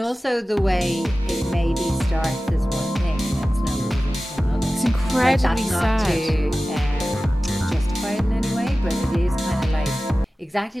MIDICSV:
0, 0, Header, 1, 6, 480
1, 0, Start_track
1, 0, Tempo, 476190
1, 579, Time_signature, 4, 2, 24, 8
1, 10325, End_track
2, 0, Start_track
2, 0, Title_t, "String section"
2, 0, Program_c, 0, 48
2, 578, Note_on_c, 0, 64, 77
2, 578, Note_on_c, 0, 72, 71
2, 579, Note_on_c, 0, 82, 88
2, 2479, Note_off_c, 0, 82, 0
2, 2498, Note_on_c, 0, 84, 85
2, 4142, Note_off_c, 0, 64, 0
2, 4142, Note_off_c, 0, 72, 0
2, 4162, Note_off_c, 0, 84, 0
2, 4175, Note_on_c, 0, 76, 71
2, 4177, Note_on_c, 0, 53, 77
2, 4177, Note_on_c, 0, 81, 84
2, 6078, Note_off_c, 0, 76, 0
2, 6079, Note_off_c, 0, 81, 0
2, 6094, Note_on_c, 0, 81, 88
2, 6095, Note_on_c, 0, 58, 73
2, 8217, Note_off_c, 0, 53, 0
2, 8235, Note_off_c, 0, 58, 0
2, 8235, Note_off_c, 0, 81, 0
2, 8256, Note_on_c, 0, 72, 71
2, 8256, Note_on_c, 0, 82, 84
2, 8257, Note_on_c, 0, 64, 76
2, 10325, Note_off_c, 0, 64, 0
2, 10325, Note_off_c, 0, 72, 0
2, 10325, Note_off_c, 0, 82, 0
2, 10325, End_track
3, 0, Start_track
3, 0, Title_t, "Tine electric piano"
3, 0, Program_c, 1, 4
3, 570, Note_on_c, 1, 55, 85
3, 574, Note_on_c, 1, 58, 78
3, 578, Note_on_c, 1, 60, 80
3, 583, Note_on_c, 1, 64, 80
3, 585, Note_on_c, 1, 70, 93
3, 1267, Note_off_c, 1, 55, 0
3, 1269, Note_off_c, 1, 58, 0
3, 1271, Note_off_c, 1, 60, 0
3, 1273, Note_off_c, 1, 64, 0
3, 1275, Note_off_c, 1, 70, 0
3, 1292, Note_on_c, 1, 55, 69
3, 1294, Note_on_c, 1, 58, 66
3, 1299, Note_on_c, 1, 60, 64
3, 1304, Note_on_c, 1, 64, 63
3, 1307, Note_on_c, 1, 70, 80
3, 2468, Note_off_c, 1, 55, 0
3, 2469, Note_off_c, 1, 58, 0
3, 2471, Note_off_c, 1, 60, 0
3, 2474, Note_off_c, 1, 64, 0
3, 2476, Note_off_c, 1, 70, 0
3, 2490, Note_on_c, 1, 55, 81
3, 2494, Note_on_c, 1, 58, 77
3, 2498, Note_on_c, 1, 60, 79
3, 2502, Note_on_c, 1, 64, 77
3, 2506, Note_on_c, 1, 70, 91
3, 3187, Note_off_c, 1, 55, 0
3, 3189, Note_off_c, 1, 58, 0
3, 3191, Note_off_c, 1, 60, 0
3, 3193, Note_off_c, 1, 64, 0
3, 3195, Note_off_c, 1, 70, 0
3, 3209, Note_on_c, 1, 55, 74
3, 3213, Note_on_c, 1, 58, 67
3, 3218, Note_on_c, 1, 60, 66
3, 3222, Note_on_c, 1, 64, 68
3, 3225, Note_on_c, 1, 74, 83
3, 4160, Note_off_c, 1, 55, 0
3, 4162, Note_off_c, 1, 58, 0
3, 4164, Note_off_c, 1, 60, 0
3, 4166, Note_off_c, 1, 64, 0
3, 4168, Note_off_c, 1, 74, 0
3, 4409, Note_on_c, 1, 53, 87
3, 4413, Note_on_c, 1, 57, 81
3, 4417, Note_on_c, 1, 60, 80
3, 4421, Note_on_c, 1, 64, 84
3, 4425, Note_on_c, 1, 69, 98
3, 5107, Note_off_c, 1, 53, 0
3, 5108, Note_off_c, 1, 57, 0
3, 5110, Note_off_c, 1, 60, 0
3, 5112, Note_off_c, 1, 64, 0
3, 5114, Note_off_c, 1, 69, 0
3, 5128, Note_on_c, 1, 53, 74
3, 5133, Note_on_c, 1, 57, 66
3, 5138, Note_on_c, 1, 60, 65
3, 5142, Note_on_c, 1, 64, 69
3, 5146, Note_on_c, 1, 69, 79
3, 6080, Note_off_c, 1, 53, 0
3, 6082, Note_off_c, 1, 57, 0
3, 6085, Note_off_c, 1, 60, 0
3, 6086, Note_off_c, 1, 64, 0
3, 6088, Note_off_c, 1, 69, 0
3, 6328, Note_on_c, 1, 55, 85
3, 6332, Note_on_c, 1, 58, 79
3, 6336, Note_on_c, 1, 62, 77
3, 6340, Note_on_c, 1, 65, 76
3, 6344, Note_on_c, 1, 69, 93
3, 7026, Note_off_c, 1, 55, 0
3, 7028, Note_off_c, 1, 58, 0
3, 7030, Note_off_c, 1, 62, 0
3, 7032, Note_off_c, 1, 65, 0
3, 7034, Note_off_c, 1, 69, 0
3, 7050, Note_on_c, 1, 55, 75
3, 7053, Note_on_c, 1, 58, 66
3, 7057, Note_on_c, 1, 62, 68
3, 7061, Note_on_c, 1, 65, 68
3, 7065, Note_on_c, 1, 72, 84
3, 8227, Note_off_c, 1, 55, 0
3, 8228, Note_off_c, 1, 58, 0
3, 8231, Note_off_c, 1, 62, 0
3, 8232, Note_off_c, 1, 65, 0
3, 8234, Note_off_c, 1, 72, 0
3, 8249, Note_on_c, 1, 55, 89
3, 8253, Note_on_c, 1, 58, 83
3, 8257, Note_on_c, 1, 60, 82
3, 8260, Note_on_c, 1, 64, 77
3, 8265, Note_on_c, 1, 70, 97
3, 8947, Note_off_c, 1, 55, 0
3, 8948, Note_off_c, 1, 58, 0
3, 8950, Note_off_c, 1, 60, 0
3, 8952, Note_off_c, 1, 64, 0
3, 8954, Note_off_c, 1, 70, 0
3, 8970, Note_on_c, 1, 55, 74
3, 8973, Note_on_c, 1, 58, 65
3, 8978, Note_on_c, 1, 60, 66
3, 8982, Note_on_c, 1, 64, 68
3, 8985, Note_on_c, 1, 70, 82
3, 10147, Note_off_c, 1, 55, 0
3, 10148, Note_off_c, 1, 58, 0
3, 10151, Note_off_c, 1, 60, 0
3, 10153, Note_off_c, 1, 64, 0
3, 10155, Note_off_c, 1, 70, 0
3, 10170, Note_on_c, 1, 55, 81
3, 10175, Note_on_c, 1, 58, 76
3, 10179, Note_on_c, 1, 60, 75
3, 10182, Note_on_c, 1, 64, 77
3, 10186, Note_on_c, 1, 70, 93
3, 10325, Note_off_c, 1, 55, 0
3, 10325, Note_off_c, 1, 58, 0
3, 10325, Note_off_c, 1, 60, 0
3, 10325, Note_off_c, 1, 64, 0
3, 10325, Note_off_c, 1, 70, 0
3, 10325, End_track
4, 0, Start_track
4, 0, Title_t, "Slap bass"
4, 0, Program_c, 2, 36
4, 577, Note_on_c, 2, 36, 90
4, 736, Note_off_c, 2, 36, 0
4, 818, Note_on_c, 2, 48, 78
4, 899, Note_off_c, 2, 48, 0
4, 1424, Note_on_c, 2, 36, 92
4, 1497, Note_off_c, 2, 36, 0
4, 1665, Note_on_c, 2, 36, 80
4, 1737, Note_off_c, 2, 36, 0
4, 1904, Note_on_c, 2, 36, 79
4, 1977, Note_off_c, 2, 36, 0
4, 2258, Note_on_c, 2, 48, 83
4, 2339, Note_off_c, 2, 48, 0
4, 2498, Note_on_c, 2, 36, 89
4, 2657, Note_off_c, 2, 36, 0
4, 2737, Note_on_c, 2, 48, 78
4, 2819, Note_off_c, 2, 48, 0
4, 3345, Note_on_c, 2, 36, 90
4, 3418, Note_off_c, 2, 36, 0
4, 3457, Note_on_c, 2, 34, 96
4, 3539, Note_off_c, 2, 34, 0
4, 3698, Note_on_c, 2, 36, 80
4, 3779, Note_off_c, 2, 36, 0
4, 3823, Note_on_c, 2, 46, 95
4, 3897, Note_off_c, 2, 46, 0
4, 4417, Note_on_c, 2, 41, 92
4, 4576, Note_off_c, 2, 41, 0
4, 4658, Note_on_c, 2, 29, 79
4, 4739, Note_off_c, 2, 29, 0
4, 5263, Note_on_c, 2, 41, 94
4, 5337, Note_off_c, 2, 41, 0
4, 5503, Note_on_c, 2, 41, 78
4, 5577, Note_off_c, 2, 41, 0
4, 5744, Note_on_c, 2, 41, 84
4, 5817, Note_off_c, 2, 41, 0
4, 6096, Note_on_c, 2, 31, 87
4, 6178, Note_off_c, 2, 31, 0
4, 6336, Note_on_c, 2, 43, 95
4, 6496, Note_off_c, 2, 43, 0
4, 6577, Note_on_c, 2, 31, 77
4, 6658, Note_off_c, 2, 31, 0
4, 7184, Note_on_c, 2, 43, 96
4, 7257, Note_off_c, 2, 43, 0
4, 7296, Note_on_c, 2, 41, 96
4, 7378, Note_off_c, 2, 41, 0
4, 7538, Note_on_c, 2, 43, 81
4, 7619, Note_off_c, 2, 43, 0
4, 7662, Note_on_c, 2, 41, 92
4, 7737, Note_off_c, 2, 41, 0
4, 8257, Note_on_c, 2, 36, 90
4, 8416, Note_off_c, 2, 36, 0
4, 8497, Note_on_c, 2, 48, 80
4, 8579, Note_off_c, 2, 48, 0
4, 9103, Note_on_c, 2, 36, 98
4, 9177, Note_off_c, 2, 36, 0
4, 9345, Note_on_c, 2, 36, 77
4, 9418, Note_off_c, 2, 36, 0
4, 9584, Note_on_c, 2, 36, 87
4, 9657, Note_off_c, 2, 36, 0
4, 9938, Note_on_c, 2, 48, 82
4, 10019, Note_off_c, 2, 48, 0
4, 10177, Note_on_c, 2, 36, 93
4, 10325, Note_off_c, 2, 36, 0
4, 10325, End_track
5, 0, Start_track
5, 0, Title_t, "Muted slap bass strokes"
5, 1299, Note_on_c, 9, 29, 43
5, 1400, Note_off_c, 9, 29, 0
5, 3218, Note_on_c, 9, 29, 43
5, 3319, Note_off_c, 9, 29, 0
5, 5138, Note_on_c, 9, 29, 44
5, 5238, Note_off_c, 9, 29, 0
5, 7057, Note_on_c, 9, 29, 44
5, 7158, Note_off_c, 9, 29, 0
5, 7423, Note_on_c, 9, 29, 42
5, 7523, Note_off_c, 9, 29, 0
5, 8979, Note_on_c, 9, 29, 42
5, 9080, Note_off_c, 9, 29, 0
5, 10325, End_track
6, 0, Start_track
6, 0, Title_t, "Drums"
6, 578, Note_on_c, 9, 36, 110
6, 679, Note_off_c, 9, 36, 0
6, 819, Note_on_c, 9, 46, 99
6, 919, Note_off_c, 9, 46, 0
6, 1058, Note_on_c, 9, 36, 109
6, 1063, Note_on_c, 9, 38, 121
6, 1159, Note_off_c, 9, 36, 0
6, 1164, Note_off_c, 9, 38, 0
6, 1300, Note_on_c, 9, 46, 100
6, 1401, Note_off_c, 9, 46, 0
6, 1539, Note_on_c, 9, 36, 115
6, 1640, Note_off_c, 9, 36, 0
6, 1779, Note_on_c, 9, 46, 102
6, 1880, Note_off_c, 9, 46, 0
6, 2019, Note_on_c, 9, 36, 109
6, 2024, Note_on_c, 9, 38, 114
6, 2120, Note_off_c, 9, 36, 0
6, 2125, Note_off_c, 9, 38, 0
6, 2260, Note_on_c, 9, 46, 105
6, 2361, Note_off_c, 9, 46, 0
6, 2499, Note_on_c, 9, 36, 123
6, 2599, Note_off_c, 9, 36, 0
6, 2738, Note_on_c, 9, 46, 99
6, 2839, Note_off_c, 9, 46, 0
6, 2978, Note_on_c, 9, 36, 114
6, 2983, Note_on_c, 9, 38, 122
6, 3079, Note_off_c, 9, 36, 0
6, 3084, Note_off_c, 9, 38, 0
6, 3218, Note_on_c, 9, 46, 109
6, 3319, Note_off_c, 9, 46, 0
6, 3458, Note_on_c, 9, 36, 119
6, 3559, Note_off_c, 9, 36, 0
6, 3698, Note_on_c, 9, 46, 104
6, 3700, Note_on_c, 9, 54, 92
6, 3799, Note_off_c, 9, 46, 0
6, 3801, Note_off_c, 9, 54, 0
6, 3938, Note_on_c, 9, 36, 117
6, 3941, Note_on_c, 9, 38, 116
6, 4039, Note_off_c, 9, 36, 0
6, 4041, Note_off_c, 9, 38, 0
6, 4178, Note_on_c, 9, 46, 106
6, 4279, Note_off_c, 9, 46, 0
6, 4418, Note_on_c, 9, 36, 121
6, 4519, Note_off_c, 9, 36, 0
6, 4657, Note_on_c, 9, 46, 103
6, 4758, Note_off_c, 9, 46, 0
6, 4783, Note_on_c, 9, 54, 42
6, 4884, Note_off_c, 9, 54, 0
6, 4898, Note_on_c, 9, 36, 117
6, 4901, Note_on_c, 9, 38, 120
6, 4999, Note_off_c, 9, 36, 0
6, 5001, Note_off_c, 9, 38, 0
6, 5139, Note_on_c, 9, 46, 107
6, 5239, Note_off_c, 9, 46, 0
6, 5378, Note_on_c, 9, 36, 117
6, 5479, Note_off_c, 9, 36, 0
6, 5618, Note_on_c, 9, 46, 108
6, 5620, Note_on_c, 9, 54, 101
6, 5719, Note_off_c, 9, 46, 0
6, 5721, Note_off_c, 9, 54, 0
6, 5857, Note_on_c, 9, 36, 118
6, 5862, Note_on_c, 9, 38, 109
6, 5958, Note_off_c, 9, 36, 0
6, 5963, Note_off_c, 9, 38, 0
6, 6098, Note_on_c, 9, 46, 113
6, 6199, Note_off_c, 9, 46, 0
6, 6223, Note_on_c, 9, 54, 40
6, 6324, Note_off_c, 9, 54, 0
6, 6337, Note_on_c, 9, 36, 121
6, 6438, Note_off_c, 9, 36, 0
6, 6452, Note_on_c, 9, 54, 26
6, 6553, Note_off_c, 9, 54, 0
6, 6578, Note_on_c, 9, 46, 101
6, 6583, Note_on_c, 9, 54, 84
6, 6678, Note_off_c, 9, 46, 0
6, 6684, Note_off_c, 9, 54, 0
6, 6701, Note_on_c, 9, 54, 41
6, 6801, Note_off_c, 9, 54, 0
6, 6817, Note_on_c, 9, 36, 119
6, 6822, Note_on_c, 9, 38, 116
6, 6918, Note_off_c, 9, 36, 0
6, 6922, Note_off_c, 9, 38, 0
6, 7058, Note_on_c, 9, 46, 104
6, 7159, Note_off_c, 9, 46, 0
6, 7297, Note_on_c, 9, 36, 119
6, 7397, Note_off_c, 9, 36, 0
6, 7419, Note_on_c, 9, 54, 26
6, 7520, Note_off_c, 9, 54, 0
6, 7537, Note_on_c, 9, 46, 105
6, 7638, Note_off_c, 9, 46, 0
6, 7777, Note_on_c, 9, 36, 116
6, 7781, Note_on_c, 9, 38, 106
6, 7877, Note_off_c, 9, 36, 0
6, 7882, Note_off_c, 9, 38, 0
6, 8014, Note_on_c, 9, 54, 87
6, 8017, Note_on_c, 9, 46, 109
6, 8114, Note_off_c, 9, 54, 0
6, 8118, Note_off_c, 9, 46, 0
6, 8147, Note_on_c, 9, 54, 37
6, 8248, Note_off_c, 9, 54, 0
6, 8251, Note_on_c, 9, 54, 53
6, 8257, Note_on_c, 9, 36, 112
6, 8352, Note_off_c, 9, 54, 0
6, 8358, Note_off_c, 9, 36, 0
6, 8389, Note_on_c, 9, 54, 25
6, 8489, Note_off_c, 9, 54, 0
6, 8498, Note_on_c, 9, 46, 100
6, 8501, Note_on_c, 9, 54, 84
6, 8599, Note_off_c, 9, 46, 0
6, 8602, Note_off_c, 9, 54, 0
6, 8626, Note_on_c, 9, 54, 41
6, 8726, Note_off_c, 9, 54, 0
6, 8737, Note_on_c, 9, 36, 110
6, 8742, Note_on_c, 9, 38, 109
6, 8838, Note_off_c, 9, 36, 0
6, 8843, Note_off_c, 9, 38, 0
6, 8969, Note_on_c, 9, 54, 82
6, 8977, Note_on_c, 9, 46, 103
6, 9070, Note_off_c, 9, 54, 0
6, 9078, Note_off_c, 9, 46, 0
6, 9218, Note_on_c, 9, 36, 113
6, 9319, Note_off_c, 9, 36, 0
6, 9342, Note_on_c, 9, 54, 25
6, 9442, Note_off_c, 9, 54, 0
6, 9455, Note_on_c, 9, 54, 80
6, 9458, Note_on_c, 9, 46, 102
6, 9556, Note_off_c, 9, 54, 0
6, 9559, Note_off_c, 9, 46, 0
6, 9698, Note_on_c, 9, 36, 113
6, 9702, Note_on_c, 9, 38, 103
6, 9799, Note_off_c, 9, 36, 0
6, 9802, Note_off_c, 9, 38, 0
6, 9934, Note_on_c, 9, 54, 83
6, 9938, Note_on_c, 9, 46, 103
6, 10035, Note_off_c, 9, 54, 0
6, 10039, Note_off_c, 9, 46, 0
6, 10066, Note_on_c, 9, 54, 40
6, 10167, Note_off_c, 9, 54, 0
6, 10178, Note_on_c, 9, 36, 109
6, 10279, Note_off_c, 9, 36, 0
6, 10325, End_track
0, 0, End_of_file